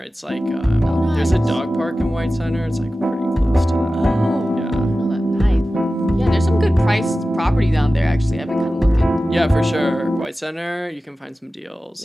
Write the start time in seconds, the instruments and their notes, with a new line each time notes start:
0.29 ambient pad G3 G4, tine electric piano G3 B3 C4 E4
0.64 upright bass A1
0.81 upright bass E2, tine electric piano G3 B3 C4 E4
1.31 upright bass A2, tine electric piano G3 B3 C4 E4
2.00 upright bass A1
3.01 tine electric piano G3 B3 C4 E4
3.36 upright bass A1
3.54 upright bass E2, tine electric piano G3 B3 C4 E4
4.04 upright bass A2, tine electric piano G3 B3 C4 E4
4.72 upright bass A1
5.40 upright bass A1
5.74 tine electric piano F3 A3 C4 E4
6.09 upright bass A1
6.26 upright bass E2, tine electric piano A3 C4 E4 F4
6.76 upright bass A2, tine electric piano F3 A3 C4 E4
7.45 upright bass A1
8.47 tine electric piano F3 A3 C4 E4
8.82 upright bass A1
8.99 upright bass E2, tine electric piano A3 C4 E4 F4
9.49 upright bass A2, tine electric piano F3 A3 C4 E4